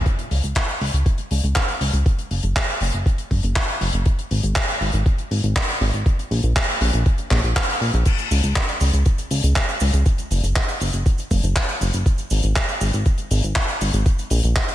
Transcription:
0.06 kick, closed hi-hat
0.19 closed hi-hat
0.31 analog synth bass C#2, open hi-hat
0.43 analog synth bass C#2, closed hi-hat
0.55 kick, clap, closed hi-hat
0.68 closed hi-hat
0.81 analog synth bass C#2, open hi-hat
0.93 analog synth bass C#2, closed hi-hat
1.06 kick, closed hi-hat
1.18 closed hi-hat
1.31 analog synth bass C#2, open hi-hat
1.43 analog synth bass C#2, closed hi-hat
1.56 kick, clap, closed hi-hat
1.68 closed hi-hat
1.81 analog synth bass C#2, open hi-hat
1.93 analog synth bass C#2, closed hi-hat
2.06 kick, closed hi-hat
2.19 closed hi-hat
2.31 analog synth bass F#1, open hi-hat
2.43 analog synth bass F#1, closed hi-hat
2.56 kick, clap, closed hi-hat
2.68 closed hi-hat
2.81 analog synth bass F#1, open hi-hat
2.92 analog synth bass F#1, closed hi-hat
3.06 kick, closed hi-hat
3.18 closed hi-hat
3.31 analog synth bass F#1, kick, open hi-hat
3.43 analog synth bass F#1, closed hi-hat
3.56 kick, clap, closed hi-hat
3.68 closed hi-hat
3.81 analog synth bass F#1, open hi-hat
3.93 analog synth bass F#1, closed hi-hat
4.06 kick, closed hi-hat
4.19 closed hi-hat
4.31 analog synth bass G#1, open hi-hat
4.43 analog synth bass G#1, closed hi-hat
4.56 kick, clap, closed hi-hat
4.68 closed hi-hat
4.81 analog synth bass G#1, open hi-hat
4.93 analog synth bass G#1, closed hi-hat
5.06 kick, closed hi-hat
5.18 closed hi-hat
5.31 analog synth bass G#1, open hi-hat
5.43 analog synth bass G#1, closed hi-hat
5.56 kick, clap
5.69 closed hi-hat
5.81 analog synth bass G#1, open hi-hat
5.93 analog synth bass G#1, closed hi-hat
6.06 kick, closed hi-hat
6.19 closed hi-hat
6.31 analog synth bass A#1, open hi-hat
6.43 analog synth bass A#1, closed hi-hat
6.56 kick, clap, closed hi-hat
6.68 closed hi-hat
6.81 analog synth bass A#1, open hi-hat
6.93 analog synth bass A#1, closed hi-hat
7.06 kick, closed hi-hat
7.18 closed hi-hat
7.31 analog synth bass A#1, kick, clap, open hi-hat
7.43 analog synth bass A#1, closed hi-hat
7.56 kick, clap
7.68 closed hi-hat
7.81 analog synth bass A#1, open hi-hat
7.94 analog synth bass A#1, closed hi-hat
8.05 kick, closed hi-hat, crash, cabasa
8.18 closed hi-hat, cabasa
8.31 analog synth bass C#2, open hi-hat, cabasa
8.43 analog synth bass C#2, closed hi-hat, cabasa
8.55 kick, clap, cabasa
8.68 closed hi-hat, cabasa
8.80 analog synth bass C#2, open hi-hat, cabasa
8.93 analog synth bass C#2, closed hi-hat, cabasa
9.06 kick, closed hi-hat, cabasa
9.18 closed hi-hat, cabasa
9.31 analog synth bass C#2, open hi-hat, cabasa
9.43 analog synth bass C#2, closed hi-hat, cabasa
9.56 kick, clap, cabasa
9.69 closed hi-hat, cabasa
9.80 analog synth bass C#2, open hi-hat, cabasa
9.93 analog synth bass C#2, closed hi-hat, cabasa
10.06 kick, closed hi-hat, cabasa
10.18 closed hi-hat, cabasa
10.31 analog synth bass F#1, open hi-hat, cabasa
10.43 analog synth bass F#1, closed hi-hat, cabasa
10.56 kick, clap, closed hi-hat, cabasa
10.68 closed hi-hat, cabasa
10.80 analog synth bass F#1, open hi-hat, cabasa
10.93 analog synth bass F#1, closed hi-hat, cabasa
11.06 kick, closed hi-hat, cabasa
11.18 closed hi-hat, cabasa
11.31 analog synth bass F#1, kick, open hi-hat, cabasa
11.43 analog synth bass F#1, closed hi-hat, cabasa
11.56 kick, clap, closed hi-hat, cabasa
11.68 closed hi-hat, cabasa
11.81 analog synth bass F#1, open hi-hat, cabasa
11.93 analog synth bass F#1, closed hi-hat, cabasa
12.06 kick, closed hi-hat, cabasa
12.18 closed hi-hat, cabasa
12.30 analog synth bass G#1, open hi-hat, cabasa
12.43 analog synth bass G#1, closed hi-hat, cabasa
12.56 kick, clap, cabasa
12.69 closed hi-hat, cabasa
12.81 analog synth bass G#1, open hi-hat, cabasa
12.93 analog synth bass G#1, closed hi-hat, cabasa
13.06 kick, closed hi-hat, cabasa
13.18 closed hi-hat, cabasa
13.31 analog synth bass G#1, open hi-hat, cabasa
13.43 analog synth bass G#1, closed hi-hat, cabasa
13.56 kick, clap
13.68 closed hi-hat, cabasa
13.81 analog synth bass G#1, open hi-hat, cabasa
13.93 analog synth bass G#1, closed hi-hat, cabasa
14.06 kick, closed hi-hat, cabasa
14.19 closed hi-hat, cabasa
14.30 analog synth bass A#1, open hi-hat, cabasa
14.43 analog synth bass A#1, closed hi-hat, cabasa
14.56 kick, clap, closed hi-hat, cabasa
14.68 closed hi-hat, cabasa

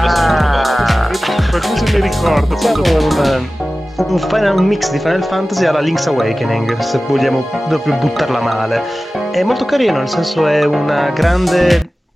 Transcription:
Already playing: string section G#4 G#5, ambient pad A#4 D#5 G#5 C6
0.05 grand piano A#3 F4 G#4 A#4 C#5 F5
0.16 fingered electric bass G#1, open hi-hat, tambourine
0.29 grand piano A#3 F4 G#4 A#4 C#5 D#5, tambourine, high conga, high woodblock
0.40 fingered electric bass F2, kick, tambourine
0.54 grand piano A#3 F4 G#4 A#4 C#5 A#5
0.65 open hi-hat, tambourine, high woodblock
0.79 fingered electric bass A#1, tambourine
0.89 grand piano F4 G#4 A#4 C#5 F5, kick, clap, tambourine
1.03 tambourine
1.14 open hi-hat, tambourine
1.28 grand piano G#3 F#4 G#4 C5 D#5 F#5, tambourine
1.39 fingered electric bass G#1, kick, tambourine
1.52 open hi-hat, tambourine
1.63 grand piano G#3 F#4 G#4 C5 D#5 F#5, clap, open hi-hat, tambourine
1.77 fingered electric bass G#1, tambourine
1.87 kick, clap, tambourine
2.02 grand piano G#3 F#4 G#4 C5 D#5 F#5, tambourine
2.12 fingered electric bass F#1, open hi-hat, tambourine
2.26 grand piano G#3 F#4 G#4 C5 D#5 F5, tambourine, high conga, high woodblock
2.37 fingered electric bass D#2, kick, tambourine
2.50 grand piano G#3 F#4 G#4 C5 D#5 A#5, tambourine
2.61 snare, open hi-hat, tambourine
2.75 fingered electric bass G#1, tambourine, high conga, high woodblock
2.86 grand piano G#3 F#4 G#4 C5 D#5 F5, kick, snare, clap, tambourine
3.00 grand piano G#3 F#4 G#4 C5 D#5 G#5, snare, tambourine
3.11 fingered electric bass D#2, grand piano D#3 F#4 G#4 C5 D#5 A#5, open hi-hat, tambourine, high conga, high woodblock
3.24 fingered electric bass G#1, snare, tambourine
3.35 ambient pad D#4, string section G#4 G#5, sub drop
3.59 grand piano D#3 F#4 A#4 C#5 D#5 F#5, ambient pad C#5 F#5
3.72 ambient pad G#4
3.83 ambient pad A#5
3.98 grand piano D#3 F#4 A#4 C#5 D#5 F#5
4.23 grand piano D#3 F#4 A#4 C#5 D#5 F5, high woodblock
4.48 grand piano D#3 F#4 A#4 C#5 D#5 A#5
4.58 high woodblock
4.83 grand piano D#3 F#4 A#4 C#5 D#5 F#5
5.21 grand piano F#4 A#4 C#5 D#5 F#5
5.33 ambient pad C#4
5.57 grand piano C#3 F4 G#4 C5 C#5 F5
5.68 ambient pad A#4
5.74 ambient pad D#5
5.95 grand piano C#3 F4 G#4 C5 C#5 F5
6.10 ambient pad G#5 C6
6.20 grand piano C#3 F4 G#4 C5 C#5 D#5, high woodblock
6.44 grand piano C#3 F4 G#4 C5 C#5 A#5
6.69 high woodblock
6.80 grand piano A#3 F4 G#4 C5 C#5 F5
7.18 grand piano A#3 F4 G#4 A#4 C#5 F5
7.53 grand piano A#3 F4 G#4 A#4 C#5 F5
7.92 grand piano A#3 F4 G#4 A#4 C#5 F5
8.16 grand piano A#3 F4 G#4 A#4 C#5 D#5, high woodblock
8.41 grand piano A#3 F4 G#4 A#4 C#5 A#5
8.52 high woodblock
8.76 grand piano F4 G#4 A#4 C#5 F5
9.15 grand piano G#3 F#4 G#4 C5 D#5 F#5
9.50 grand piano G#3 F#4 G#4 C5 D#5 F#5
9.88 grand piano G#3 F#4 G#4 C5 D#5 F#5
10.13 grand piano G#3 F#4 G#4 C5 D#5 F5, high woodblock
10.38 grand piano G#3 F#4 G#4 C5 D#5 A#5
10.62 high woodblock
10.73 grand piano G#3 F#4 G#4 C5 D#5 F5
10.87 grand piano G#3 F#4 G#4 C5 D#5 G#5
10.98 grand piano D#3 F#4 G#4 C5 D#5 A#5
11.22 fingered electric bass D#2, string section D#5 D#6, kick, crash
11.47 grand piano D#3 F#4 A#4 C#5 D#5 F#5, open hi-hat
11.61 fingered electric bass D#2
11.71 kick, clap

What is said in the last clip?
lo so, Ah, Qualcosa mi ricordo Diciamo quando un, Final- un mix di Final Fantasy alla Link's Awakening, se vogliamo buttarla male. È molto carino, nel senso è una grande